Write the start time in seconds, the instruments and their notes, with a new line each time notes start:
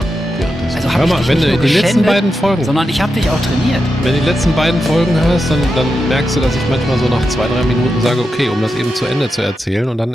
0.01 picked electric bass A1, distorted electric guitar A2 E3 A3, lead electric guitar D5, kick, crash
0.41 picked electric bass E1, distorted electric guitar E2 B2, lead electric guitar E5, kick
0.45 distorted electric guitar E3
0.82 crash
1.05 snare
1.22 lead electric guitar B4
2.02 distorted electric guitar B1 F#2 B2
2.43 distorted electric guitar D2 A2 D3
2.84 distorted electric guitar C#2 G#2 C#3
3.22 picked electric bass B0, distorted electric guitar B1 F#2 B2, kick, crash
4.03 lead electric guitar D5, crash
4.42 picked electric bass A1, distorted electric guitar A2 E3 A3, kick
4.83 snare, crash
5.23 picked electric bass E1, distorted electric guitar E2 B2 E3, lead electric guitar B4, kick
5.46 snare
5.63 picked electric bass B0, distorted electric guitar B1 F#2 B2, lead electric guitar A4, kick, crash
6.43 picked electric bass D1, distorted electric guitar D2 A2 D3, lead electric guitar B4, kick, crash
6.84 lead electric guitar F#4
7.23 picked electric bass C#1, distorted electric guitar C#2 G#2 C#3, kick, crash
7.62 picked electric bass A1, distorted electric guitar A2 E3 A3, kick
8.03 snare, crash
8.66 snare
8.84 crash